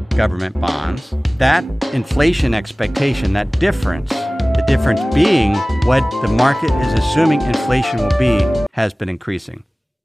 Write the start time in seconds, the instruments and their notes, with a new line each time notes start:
0.11 analog synth bass D2, clean electric guitar G3 C4 E4 A4, kick, closed hi-hat
0.26 muted clean electric guitar stroke
0.40 muted clean electric guitar stroke, closed hi-hat
0.55 analog synth bass D2, clean electric guitar G3 C4 E4 A4
0.68 muted clean electric guitar stroke, snare, clap, closed hi-hat
0.83 analog synth bass C2, clean electric guitar G3 C4 E4 A4
0.97 muted clean electric guitar stroke, closed hi-hat
1.12 analog synth bass D2, muted clean electric guitar stroke
1.25 muted clean electric guitar stroke, kick, closed hi-hat
1.40 analog synth bass C2, clean electric guitar G3 C4 E4 B4
1.53 clean electric guitar G3 C4 E4 A4, closed hi-hat
1.69 analog synth bass A1, muted clean electric guitar stroke
1.82 snare, clap, closed hi-hat
1.97 muted clean electric guitar stroke
2.11 analog synth bass G1, clean electric guitar G3 C4 F4 A4, kick, closed hi-hat
2.26 muted clean electric guitar stroke
2.39 clean electric guitar G3 C4 F4 A4, kick, closed hi-hat
2.54 muted clean electric guitar stroke
2.68 muted clean electric guitar stroke, closed hi-hat
2.83 analog synth bass G1, clean electric guitar G3 C4 F4 A4, closed hi-hat
2.96 snare, clap, closed hi-hat
3.12 analog synth bass G1, clean electric guitar G3 C4 F4 A4
3.25 muted clean electric guitar stroke, kick, closed hi-hat
3.40 analog synth bass F1, muted clean electric guitar stroke
3.53 muted clean electric guitar stroke, kick, closed hi-hat
3.69 analog synth bass A1, clean electric guitar G3 C4 F4 B4
3.82 clean electric guitar G3 C4 F4 A4, kick, closed hi-hat
3.97 analog synth bass G1, muted clean electric guitar stroke
4.11 soft synth lead F5, snare, clap, closed hi-hat
4.26 clean electric guitar G3 C4 F4 A4
4.39 analog synth bass C#2, clean electric guitar G3 C4 F4 A4, soft synth lead E5, kick, closed hi-hat
4.54 muted clean electric guitar stroke, kick
4.68 analog synth bass D2, analog polysynth A3 D4 E4 G4 C5, muted clean electric guitar stroke, kick, closed hi-hat
4.83 clean electric guitar G3 C4 E4 A4, closed hi-hat
4.96 clean electric guitar G3 C4 E4 A4, soft synth lead G5, closed hi-hat
5.12 analog synth bass D2, muted clean electric guitar stroke, closed hi-hat
5.25 clean electric guitar G3 C4 E4 A4, snare, clap
5.40 analog synth bass C2, muted clean electric guitar stroke, closed hi-hat
5.54 horn section E3 C4 A4, soft synth lead B5, muted clean electric guitar stroke, closed hi-hat
5.69 analog synth bass D2, clean electric guitar G3 C4 E4 A4, closed hi-hat
5.82 muted clean electric guitar stroke, kick, closed hi-hat
5.97 analog synth bass C2, horn section E3 C4 A4, muted clean electric guitar stroke, closed hi-hat
6.11 analog polysynth A3 D4 E4 G4 C5, soft synth lead C6, closed hi-hat
6.26 analog synth bass A1, muted clean electric guitar stroke, closed hi-hat
6.39 horn section E3 C4 A4, soft synth lead B5, snare, clap
6.55 muted clean electric guitar stroke, closed hi-hat
6.68 analog synth bass G1, clean electric guitar G3 C4 F4 A4, analog polysynth A3 D4 F4 G4 C5, soft synth lead A5, kick, closed hi-hat
6.83 clean electric guitar G3 C4 F4 A4, closed hi-hat
6.97 muted clean electric guitar stroke, kick, closed hi-hat
7.12 clean electric guitar G3 C4 F4 A4, closed hi-hat
7.25 clean electric guitar G3 C4 F4 A4, soft synth lead G5, closed hi-hat
7.40 analog synth bass G1, muted clean electric guitar stroke, closed hi-hat
7.54 clean electric guitar G3 C4 F4 A4, snare, clap
7.69 analog synth bass G1, muted clean electric guitar stroke, closed hi-hat
7.82 horn section F3 D4 A4, soft synth lead F5, muted clean electric guitar stroke, closed hi-hat
7.97 analog synth bass F1, clean electric guitar G3 C4 F4 A4, soft synth lead D5, closed hi-hat
8.11 muted clean electric guitar stroke, kick, closed hi-hat
8.26 analog synth bass A1, horn section F3 D4 A4, clean electric guitar G3 C4 F4 A4
8.39 clean electric guitar G3 C4 F4 A4, analog polysynth A3 D4 F4 G4 C5, kick, closed hi-hat
8.55 analog synth bass G1, muted clean electric guitar stroke, closed hi-hat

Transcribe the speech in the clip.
government bonds, that inflation expectation, that difference the difference being what the market is assuming inflation will be has been increasing.